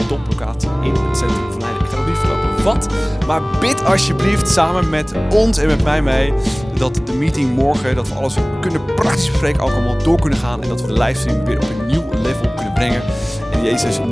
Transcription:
Already playing: F4
0.00 B1, snare
0.31 kick, closed hi-hat
0.63 C2 G3 A#3 D4 D#4, kick, closed hi-hat
0.67 F4
0.95 kick, closed hi-hat
1.28 D2, snare, closed hi-hat
1.60 G4, closed hi-hat
1.81 kick
1.91 G1, closed hi-hat
1.96 A4
2.24 G3 A#3 D4 F4, kick, closed hi-hat
2.44 kick
2.58 G#1, snare, closed hi-hat
2.76 kick
2.88 G3 A#3 C4 D4 A#4, closed hi-hat
2.97 D#4
3.21 A1 G4, kick, closed hi-hat
3.53 G3 A3 C4 D#4, kick, closed hi-hat
3.86 C2, snare, closed hi-hat
4.18 F#3 A#3 C4 D#4 G#4, closed hi-hat
4.39 kick
4.50 G#1, kick, closed hi-hat
4.83 kick, closed hi-hat
5.14 F#1 F#3 A#3 C4 D#4
5.68 snare
5.79 G1 A3 A#3 F4, kick, closed hi-hat
6.12 A4, closed hi-hat
6.31 G4
6.44 C2, snare, closed hi-hat
6.76 F4, kick, closed hi-hat
6.97 muted upright bass stroke, kick
7.08 A#1 A4, closed hi-hat
7.28 kick
7.41 closed hi-hat
7.61 kick
7.74 G1, snare, closed hi-hat
7.92 kick
8.06 C#2, closed hi-hat
8.36 D2 G#3 C4 F4 G#4, kick, closed hi-hat
8.70 closed hi-hat
8.88 A#4
9.02 C2, snare, closed hi-hat
9.34 C5, kick, closed hi-hat
9.55 kick
9.66 G1 G#3 B3 F4 D5, closed hi-hat
10.00 closed hi-hat
10.19 kick
10.32 B1, snare, closed hi-hat
10.64 B1 C5, closed hi-hat
10.84 B4
10.96 C2 C5, kick, closed hi-hat
11.16 D5
11.27 D#3 A#3 D4 D#5, closed hi-hat
11.47 D5
11.60 D2 C5, snare, closed hi-hat
11.79 D5
11.92 D#5, kick, closed hi-hat
12.11 C5, muted upright bass stroke, kick
12.25 D#2 D5, closed hi-hat
12.44 D#5, kick
12.57 G5, closed hi-hat
12.76 F5, kick
12.89 G2 D#5, snare, closed hi-hat
13.08 C#5, kick
13.22 G#1, open hi-hat
13.42 D5
13.53 A1 D#3 G3 C4 D#5, kick, closed hi-hat
13.73 F5
13.86 E5, closed hi-hat
14.01 E5

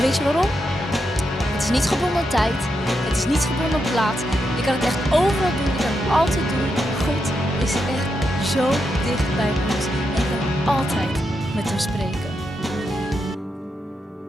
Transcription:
Already playing: F#1 F#2 C#3 E3 F#3 A3 C#4 E4 F#4 C#5 A5 C#6
0.19 E3 F#3 A3 C#4 E4
0.43 F#1 C#3 F#3 A3 C#4, kick, crash
0.68 F#2 C#3 F#3 A3 C#4
0.92 F#1 C#3 F#3 A3 C#4 F#4, snare, crash
1.16 F#1 F#3 A3 C#4, kick
1.40 C#2 C#3 F#3 G#3 C#4 F#4 G#4 G#5, kick, crash
1.64 F#3 G#3 C#4
1.77 kick
1.88 C#2 C#3 F#3 G#3 C#4 G#4, snare, crash
2.13 C#2 F#3 G#3 C#4
2.37 C#2 C#3 F#3 G#3 C#4 F#4, kick, crash
2.61 C#2 C#3 F#3 G#3 C#4
2.85 B2 C#3 F#3 G#3 C#4 F#4, snare, crash
3.10 A1 F#3 G#3 C#4, kick
3.34 B1 B2 F#3 B3 D4 F#4 D5 B5 D6, kick, crash
3.58 E3 F#3 B3 D4 E4
3.72 kick
3.83 B1 B2 F#3 B3 D4 F#4, snare, crash
4.07 F#3 B3 D4
4.31 B1 B2 F#3 B3 D4 F#4, kick, crash
4.56 B2 F#3 B3 D4
4.80 B1 B2 F#3 G#3 B3 D4 G#4, snare, crash
5.04 D2 F#3 G#3 B3 D4 G#4, kick
5.29 C#2 C#3 F#3 G#3 C#4 F#4 C#5 G#5 C#6, kick, crash
5.55 F#3 G#3 C#4
5.66 kick
5.78 C#2 C#3 F#3 G#3 C#4 G#4, snare, crash
6.03 C#2 F#3 G#3 C#4
6.27 C#2 C#3 F#3 G#3 C#4 G#4, kick, crash
6.52 C#2 C#3 F#3 G#3 C#4
6.75 B2 C#3 F#3 G#3 A3 C#4 A4, snare, crash
6.98 F#1 A3 C#4 A4 A5 C#6, kick
7.02 F#2 C#3 F#3 A3
7.25 F#1 F#2 C#3 F#3 A3 C#4, crash
7.49 F#3 A3 C#4
7.61 kick
7.73 F#1 F#2 C#3 F#3 A3 C#4 C#5, snare, crash
7.97 F#3 A3 C#4 C#5
8.22 F#1 C#3 F#3 A3 C#4, kick, crash
8.46 F#2 C#3 F#3 A3 C#4
8.69 F#1 C#3 E3 F#3 A3 C#4 E4, snare, crash
8.94 F#1 F#3 A3 C#4, kick
9.19 C#2 C#3 F#3 G#3 C#4 F#4 G#5, kick, crash
9.44 F#3 G#3 C#4
9.56 kick
9.68 C#2 C#3 F#3 G#3 C#4, snare, crash
9.91 C#2 F#3 G#3 C#4
10.16 C#2 C#3 F#3 G#3 C#4, kick, snare
10.40 C#2 C#3 F#3 G#3 C#4, high tom
10.66 B2 C#3 F#3 G#3 C#4, mid tom
10.78 mid tom
10.89 E2 F#3 G#3 C#4 B4, floor tom
11.03 floor tom
11.15 F#1 F#2 C#3 F#3 A4, kick, crash
11.40 F#1, open hi-hat
11.64 F#1 F#2 C#3 F#3 G#4, snare, open hi-hat
11.88 F#1 F#2 C#3 F#3 A3, kick, open hi-hat
12.01 kick
12.13 F#1 F#2 C#3 F#3 C#4 F#4, kick, open hi-hat
12.38 F#1 F#4, open hi-hat
12.62 F#1 F#2 C#3 F#3 A3, snare, open hi-hat
12.87 B1 F#2 C#3 F#3 F#4 G#4, open hi-hat
13.11 F#1 F#2 C#3 F#3 A4, kick, open hi-hat

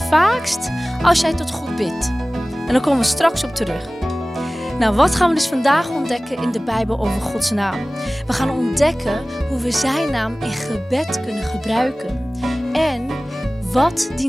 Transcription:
Already playing: E4
0.00 E2 B3 E4 G#5
0.18 E4 E5
0.32 E3 G#3 B3 E4 B4 D5 G#5
0.52 B3 F#5
0.66 B1 B2 E3 G#5
0.85 E4 F#5
0.99 E3 G#3 B3 E4 B4 E5 G#5
1.18 E4 D5
1.33 E2 B3 E5
1.52 E4 F#5
1.66 E3 G#3 B3 E4 B4 G#5
1.86 E4 A5
2.00 B1 B2 B3 G#5
2.19 E4 B4
2.33 E3 G#3 B3 E4 B4 E5 G#5
2.53 B3 G#5
2.67 D2 D3 A3 F#4 F#5
2.86 D4 E5
3.00 D3 A3 D4 F#4 D5 F#5
3.18 D4 F#4 C#5
3.34 A1 A2 A3 D5
3.53 A4 C#5
3.67 D3 A3 D4 F#4 B4 D5 F#5
3.86 A3 D4 F#4 A#4
4.02 E2 A3 F#4 G#4
4.10 B3
4.21 E4 A4
4.35 E3 G#3 B3 E4 B4 G#5
4.55 B3 C5
4.69 B1 B2 E4 B4
4.88 E4
5.02 E3 G#3 B3 E4 B4 G#5
5.22 B3
5.36 A2 A3 E4 C#5
5.55 C#4 E5
5.70 E3 A3 B3 C#4 E4 C#5 D5 A5
5.89 E4 F#5
6.04 E2 A3 E5
6.23 A4
6.37 E3 B3 C#4 E4 C#5 A5
6.56 A3 C#4 E4
6.71 B1 B2
7.04 D3 B3 C#4 F#4 D5 E5 B5
7.23 C#4 F#4 C#5
7.38 F#1 F#2 D5
7.58 F#4
7.71 D3 B3 C#4 F#4 B4 D5 B5
7.90 D5
8.06 A1 A2 C#5
8.25 B4
8.38 E3 A3 C#4 E4 A4 C#5 A5
8.58 G#4
8.72 E1 E2 A4
8.92 B4
9.06 E3 A3 C#4 E4 C#5 A5
9.26 D5
9.40 D2 D3 C#5
9.61 E4
9.73 D3 A3 D4 F#4 A4 D5 F#5
9.93 D5
10.07 A1 A2 C#5
10.27 E4
10.41 D3 A3 D4 F#4 A4 D5 F#5
10.60 D5
10.74 F#2 C#5
10.93 E5
11.08 F#3 A3 C#4 F#4 C#5 F#5
11.27 C#4 F#4 E5
11.42 D2 D3 F#5
11.61 E5
11.75 D3 A3 D4 F#4 D5 F#5
11.96 C#5
12.09 B1 B2
12.42 D3 B3 C#4 F#4 D5 E5 B5
12.62 C#5
12.76 F#1 F#2 D5
12.96 F#4
13.09 D3 B3 C#4 F#4 B4 D5 B5
13.30 D5
13.43 A1 A2 C#5
13.63 B4
13.76 E3 A3 C#4 E4 A4 C#5 A5
13.94 C#4 E4 G#4
14.10 E1 E2 A4

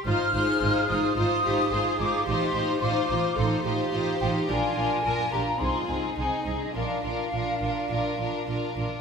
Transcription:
0.06 G#1 D#4 F4 C5 F6
0.33 G#1 D#4 F4 G#4 C5
0.61 G#1 D#4 F4 C5
0.88 G#1 D#4 F4 C5 D#6
1.15 G#1 D#4 F4 C5 D#6
1.43 G#1 D#4 F4 G4 C5
1.70 G#1 D#4 F4 G#4 C5
1.98 G#1 D#4 F4 C5 D6
2.26 A1 D#4 F4 G4 C5 C6
2.54 A1 D#4 F4 C5
2.80 A1 D#4 F4 C5 D6
3.08 A1 D#4 F4 C5
3.37 A1 D#4 F4 A4 C5 C6
3.65 A1 D#4 F4 G4 C5
3.92 A1 D#4 F4 C5 F5
4.20 A1 D#4 F4 C5 G5
4.48 A#1 D4 F4 A#4 G#5
4.76 A#1 D4 F4 A#4
5.04 A#1 D4 F4 A#4
5.31 A#1 D4 F4 G4 A#4 A#5
5.59 C2 C4 D#4 F4 G#4 C6
5.87 C2 C4 D#4 G#4 G#5
6.16 C2 C4 D#4 G#4 G#5
6.45 C2 C4 D#4 G#4 D#5
6.74 A#1 D4 F4 A#4 F5
7.03 A#1 D4 F4 A#4
7.33 A#1 D4 F4 A#4
7.61 A#1 D4 F4 A#4
7.91 A#1 D4 F4 A#4
8.19 A#1 D4 F4 A#4
8.48 A#1 D4 F4 A#4
8.76 A#1 D4 F4 A#4

